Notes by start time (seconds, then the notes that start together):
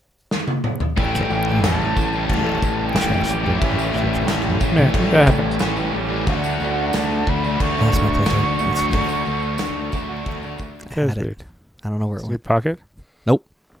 0.31 snare
0.47 high tom
0.64 mid tom
0.80 floor tom
0.97 A1 A2 E3 G3 A3 C#4 G4 G5, kick, crash
1.14 tambourine
1.30 A1 A2 E3 G3 A3 C#4 G4, tambourine
1.62 A1 A2 E3 G3 A3 C#4 G4 A5, snare, tambourine, crash
1.67 A3
1.80 E3 G3 A3 C#4 G4, tambourine
1.97 A1 A2 E3 A3 C#4, muted overdriven electric guitar stroke, kick, tambourine
2.13 E3 A3 C#4 G4, tambourine
2.17 G3
2.27 A1 A3 A5, kick, tambourine, crash
2.45 E3 A3 C#4 G4
2.49 G3
2.61 A1 A2 E3 G3 A3 C#4, kick, tambourine
2.65 G4
2.92 A1 A2 G5
2.96 E3 G3 A3 C#4 G4, snare, tambourine, crash
3.10 E3 A3 C#4 G4, tambourine
3.15 G3
3.27 A1 E3 G3 C#4 G4, muted distorted electric guitar stroke, tambourine
3.43 E3 A3
3.60 A1 A2 E3 G3 A3 C#4 E5, kick, crash
3.64 G4
3.79 tambourine
3.93 A1 A2 E3 G3 A3 C#4 G4, tambourine
4.26 A1 A2 E3 G3 A3 C#4 G4, snare, tambourine, crash
4.43 E3 G3 A3 C#4 G4, tambourine
4.60 A1 A2 E3 A3 C#4, muted overdriven electric guitar stroke, kick, tambourine
4.77 E3 G3 A3 C#4 G4, tambourine
4.94 A1 A3, kick, tambourine, crash
5.10 G3 A3 C#4 G4
5.14 E3
5.26 A1 A2 E3 G3 A3 C#4 G4, kick, tambourine
5.59 A1 A2 E3 G3 A3 C#4 G4, snare, tambourine, crash
5.77 E3 G3 A3 C#4 G4, tambourine
5.93 A1 E3 G3 C#4 G4, muted distorted electric guitar stroke
6.09 E3 A3
6.26 D2 D3 A3 D4 F#4 F#5, kick, crash
6.44 tambourine
6.60 D2 D3 A3 D4, tambourine
6.64 F#4
6.93 D2 D3 A3 D4 F#4 A5, snare, tambourine, crash
7.11 A3 D4 F#4, tambourine
7.26 D2 D3 A3 D4 B5, muted overdriven electric guitar stroke, kick
7.31 D4
7.43 A3 D4 F#4, tambourine
7.60 D2 A3 C#6, kick, tambourine, crash
7.77 A3 D4 F#4
7.93 D2 D3 A3 D4 F#4, kick, tambourine
8.26 D2 D3 A3 D4 F#4, snare, tambourine, crash
8.43 A3 D4 F#4, tambourine
8.59 D2 D3 A3 D4, muted distorted electric guitar stroke, tambourine
8.63 F#4
8.77 A3 D4
8.92 D2 D3 A3 D4, kick, tambourine, crash
8.97 F#4
9.09 tambourine
9.26 D2 D3 A3, tambourine
9.30 D4 F#4
9.42 tambourine
9.58 D2 D3 A3, snare, tambourine, crash
9.63 D4 F#4
9.77 A3 D4 F#4
9.92 D2 D3 A3 D4, muted overdriven electric guitar stroke, kick, tambourine
9.97 D3
10.09 A3 D4 F#4
10.26 D2 A3, kick, crash
10.42 A3 D4 F#4, tambourine
10.58 D2 D3 A3 D4, kick, tambourine
10.63 F#4
10.75 tambourine
10.91 D2 D3 A3 D4, snare, tambourine, crash
10.96 F#4
11.08 A3 D4 F#4
11.25 D2 D3 A3 D4 F#4, muted distorted electric guitar stroke, tambourine
11.42 A3 D4